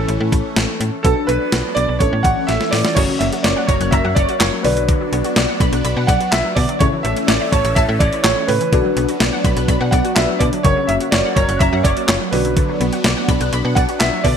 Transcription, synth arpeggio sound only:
2.97 3.05 C#3 medium
3.09 3.17 F#3 medium
3.21 3.29 A#3 medium
3.32 3.41 F#4 medium
3.44 3.53 C#5 medium
3.56 3.65 F#5 medium
3.69 3.77 A#5 medium
3.80 3.89 F#6 medium
3.93 4.01 A#5 loud
4.05 4.13 F#5 medium
4.17 4.25 C#5 medium
4.29 4.37 F#4 medium
4.40 4.49 A#3 medium
4.52 4.61 F#3 medium
4.64 4.73 D3 medium
4.77 4.85 F#3 medium
4.88 4.97 D3 loud
5.01 5.09 F#3 medium
5.13 5.21 B3 medium
5.25 5.33 F#4 medium
5.36 5.45 D5 medium
5.49 5.57 F#5 medium
5.61 5.69 B5 loud
5.73 5.81 F#6 medium
5.84 5.93 B5 loud
5.96 6.05 F#5 medium
6.09 6.17 D5 medium
6.21 6.29 F#4 medium
6.33 6.41 B3 medium
6.45 6.53 F#3 medium
6.57 6.65 D3 medium
6.68 6.77 F#3 medium
6.81 6.89 C#3 loud
6.92 7.01 E3 medium
7.05 7.13 A3 medium
7.17 7.25 E4 medium
7.28 7.37 C#5 medium
7.41 7.49 E5 medium
7.53 7.61 A5 medium
7.65 7.73 E6 medium
7.77 7.85 A5 loud
7.88 7.97 E5 medium
8.00 8.09 C#5 medium
8.13 8.21 E4 medium
8.25 8.33 A3 medium
8.37 8.45 E3 medium
8.49 8.57 C#3 medium
8.60 8.69 E3 medium
8.73 8.81 D3 loud
8.85 8.93 F#3 medium
8.97 9.05 B3 medium
9.09 9.17 F#4 medium
9.21 9.29 D5 medium
9.32 9.41 F#5 medium
9.45 9.53 B5 medium
9.57 9.65 F#6 medium
9.69 9.77 B5 loud
9.80 9.89 F#5 medium
9.92 10.01 D5 medium
10.04 10.13 F#4 medium
10.16 10.25 B3 medium
10.28 10.37 F#3 medium
10.41 10.49 D3 medium
10.53 10.61 F#3 medium
10.64 10.73 C#3 loud
10.77 10.85 F#3 medium
10.89 10.97 A#3 medium
11.01 11.09 F#4 medium
11.13 11.21 C#5 medium
11.25 11.33 F#5 medium
11.37 11.45 A#5 loud
11.49 11.57 F#6 medium
11.61 11.69 A#5 loud
11.73 11.81 F#5 medium
11.85 11.93 C#5 medium
11.97 12.05 F#4 medium
12.09 12.17 A#3 medium
12.21 12.29 F#3 medium
12.33 12.41 D3 medium
12.45 12.53 F#3 medium
12.57 12.65 D3 loud
12.69 12.77 F#3 medium
12.81 12.89 B3 medium
12.93 13.01 F#4 medium
13.05 13.13 D5 loud
13.17 13.25 F#5 medium
13.29 13.37 B5 loud
13.41 13.49 F#6 medium
13.53 13.61 B5 loud
13.65 13.73 F#5 medium
13.77 13.85 D5 medium
13.89 13.97 F#4 medium
14.01 14.09 B3 medium
14.13 14.21 F#3 medium
14.25 14.33 D3 medium

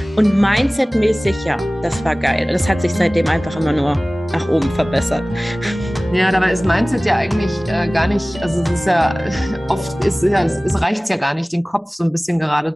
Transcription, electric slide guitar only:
0.00 0.26 G4 medium
0.25 0.92 D5 medium
0.92 1.26 C5 medium
1.27 2.30 A#4 medium
2.28 2.94 C5 medium
2.96 3.99 C5 medium
3.97 4.31 F4 medium
4.31 4.61 G4 medium
4.65 4.98 G#4 medium
4.99 5.65 A#4 loud
5.66 6.62 A#4 medium
6.67 6.97 D#4 medium
7.01 7.34 G4 medium
7.34 7.68 G#4 medium
7.68 8.31 G4 loud
8.35 8.69 D5 medium
8.69 9.18 C5 medium
9.19 9.36 C5 medium
9.36 10.33 A#4 medium
10.38 10.85 G4 loud

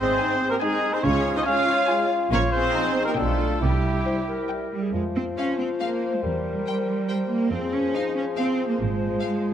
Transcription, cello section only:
0.00 0.11 G#2 medium
1.04 1.38 C#3 medium
2.32 2.66 A#2 medium
3.17 3.52 B2 medium
3.62 3.97 C3 medium
4.72 4.92 G3 medium
4.94 5.02 G#3 medium
5.16 5.24 C4 medium
5.37 5.58 C#4 medium
5.59 5.67 C4 medium
5.80 6.11 A#3 medium
6.12 6.23 G#3 medium
6.23 7.28 G3 medium
7.30 7.51 A#3 medium
7.52 7.73 C4 medium
7.73 7.94 C#4 medium
7.95 8.15 D#4 medium
8.16 8.24 C#4 medium
8.37 8.68 C4 medium
8.69 8.79 A#3 medium
8.79 9.53 G#3 medium

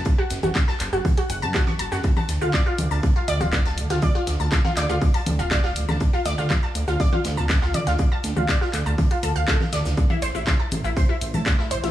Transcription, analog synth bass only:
0.31 0.40 F#1 medium
0.43 0.52 F#1 medium
0.80 0.89 F#1 loud
0.93 1.02 F#1 medium
1.30 1.44 F#1 loud
1.42 1.81 F#2 medium
1.79 1.89 F#1 loud
1.92 2.01 F#1 medium
2.29 2.38 D2 medium
2.41 2.50 D2 medium
2.78 2.88 D2 medium
2.91 3.00 D2 medium
3.28 3.42 D2 medium
3.41 3.79 D1 medium
3.78 3.87 D2 loud
3.90 3.99 D2 medium
4.27 4.37 D2 medium
4.40 4.49 D2 medium
4.77 4.86 D2 medium
4.89 4.98 D2 medium
5.26 5.41 D2 loud
5.39 5.77 D1 medium
5.76 5.85 D2 loud
5.89 5.98 D2 medium
6.26 6.35 D2 loud
6.38 6.47 D2 medium
6.75 6.84 D2 medium
6.88 6.97 D2 medium
7.25 7.39 D2 loud
7.37 7.76 D1 medium
7.74 7.84 D2 loud
7.87 7.96 D2 medium
8.24 8.33 D2 loud
8.37 8.46 D2 medium
8.74 8.83 D2 medium
8.86 8.95 D2 medium
9.23 9.32 D2 medium
9.36 9.45 D2 medium
9.73 9.82 D2 loud
9.85 9.94 D2 medium
10.22 10.32 A1 loud
10.35 10.44 A1 medium
10.72 10.81 A1 loud
10.85 10.93 A1 medium
11.21 11.36 A1 loud
11.34 11.73 A2 medium
11.71 11.80 A1 medium
11.84 11.90 A1 medium

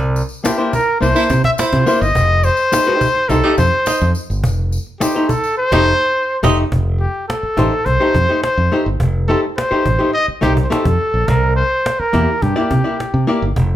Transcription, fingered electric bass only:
0.00 0.21 C2 loud
1.02 1.13 C2 medium
1.30 1.41 C3 loud
1.73 1.84 C3 medium
2.01 2.13 G1 loud
2.15 2.49 F1 loud
3.30 3.41 C2 medium
3.58 3.69 F2 medium
4.02 4.12 F2 loud
4.30 4.44 G1 medium
4.44 4.77 F1 loud
5.72 5.92 F1 loud
6.44 6.63 F1 medium
6.72 7.05 F1 loud
7.43 muted fingered electric bass stroke soft
7.58 7.69 A1 medium
7.86 7.97 C2 medium
8.15 8.26 F2 medium
8.58 8.69 F2 medium
8.86 8.97 G1 medium
9.00 9.33 F1 loud
9.72 muted fingered electric bass stroke soft
9.86 9.97 A1 medium
10.28 muted fingered electric bass stroke soft
10.43 10.65 C2 medium
10.85 10.97 F2 medium
11.14 11.25 A#1 medium
11.28 11.62 C2 loud
12.00 muted fingered electric bass stroke soft
12.14 12.25 E2 medium
12.42 12.54 G2 medium
12.71 12.82 C3 medium
13.14 13.25 C3 medium
13.42 13.53 G1 medium
13.56 13.75 F1 loud

